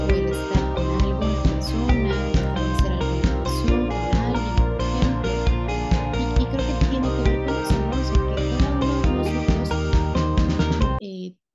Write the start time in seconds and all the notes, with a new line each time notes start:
Already playing: C2 C3 D#3 G3 D#4 G4 C5 D#5
0.09 C3 G3 C4 D#4 G4, kick, closed hi-hat
0.31 C4 D#4 G4 A#4, open hi-hat
0.54 C2 C3 G3 C4 D#4 G4, kick, snare, closed hi-hat
0.76 C2 C4 D#4 G4 C5, open hi-hat
0.98 C2 G3 C4 D#4 G4, kick, closed hi-hat
1.21 C2 C4 D#4 G4 D5, open hi-hat
1.44 C2 C3 G3 C4 D#4 G4, kick, snare, closed hi-hat
1.66 C2 C4 D#4 F4 G4 C5, open hi-hat
1.89 C2 C3 G3 C4 D#4 G4, kick, closed hi-hat
2.11 C4 D#4 G4 A#4, open hi-hat
2.34 C2 C3 G3 C4 D#4 G4, kick, snare, closed hi-hat
2.56 C2 C4 D#4 G4 C5, open hi-hat
2.79 C2 G3 C4 D#4 G4, kick, closed hi-hat
3.00 C2 C4 D#4 G4 A#4, open hi-hat
3.23 C2 C3 G3 C4 D#4 G4, kick, snare, closed hi-hat
3.45 C2 C4 D#4 G4 C5, open hi-hat
3.67 A#1 A#2 D3 F3 A#3 D4 F4 A#4 D5, kick, closed hi-hat
3.90 F3 A#3 D4 G#4 A#4, open hi-hat
4.13 A#1 A#2 D3 F3 A#3 D4 A#4, kick, snare, closed hi-hat
4.35 A#1 F3 A#3 D4 A#4, open hi-hat
4.57 A#1 F3 A#3 D4 A#4, kick, closed hi-hat
4.79 A#1 F3 A#3 D4 A#4 C5, open hi-hat
5.01 A#1 A#2 D3 F3 A#3 D4 A#4, kick, snare, closed hi-hat
5.24 A#1 F3 A#3 D4 A#4, open hi-hat
5.46 A#1 A#2 D3 F3 A#3 D4 F4 A#4, kick, closed hi-hat
5.68 F3 A#3 D4 G#4 A#4, open hi-hat
5.91 A#1 A#2 D3 F3 A#3 D4 A#4, kick, snare, closed hi-hat
6.14 A#1 F3 A#3 D4 A#4, open hi-hat
6.36 A#1 F3 A#3 D4 A#4, kick, closed hi-hat
6.59 A#1 F3 A#3 D4 A#4 C5, open hi-hat
6.81 A#1 A#2 D3 F3 A#3 D4 A#4, kick, snare, closed hi-hat
7.02 C2 C3 D#3 G3 C4 D#4 G4 A#4 C5 D#5, open hi-hat
7.25 C3 G3 C4 D#4 G4, kick, closed hi-hat
7.47 C4 D#4 G4 A#4, open hi-hat
7.70 C2 C3 G3 C4 D#4 G4, kick, snare, closed hi-hat
7.91 C2 C4 D#4 G4 C5, open hi-hat
8.14 C2 G3 C4 D#4 G4, kick, closed hi-hat
8.36 C2 C4 D#4 G4 D5, open hi-hat
8.58 C2 C3 G3 C4 D#4 G4, kick, snare, closed hi-hat
8.81 C2 C4 D#4 G4 C5, open hi-hat
9.03 D#2 A#2 D#3 G3 A#3 D#4 F4 G4 A#4 D#5, kick, closed hi-hat
9.25 A#3 D#4 G4, open hi-hat
9.48 D#2 D#3 G3 A#3 D#4 G4, kick, snare, closed hi-hat
9.71 D#2 A#3 D#4 G4 A#4, open hi-hat
9.92 D#2 G3 A#3 D#4 G4, kick, snare
10.14 D#2 A#3 D#4 G4 C5, snare
10.37 D#2 D#3 G3 A#3 D#4 G4, kick, snare
10.49 snare
10.59 D#2 A#3 D#4 G4 A#4, snare
10.71 snare
10.81 C2 C3 G3 C4 D#4 G4 C5, kick, closed hi-hat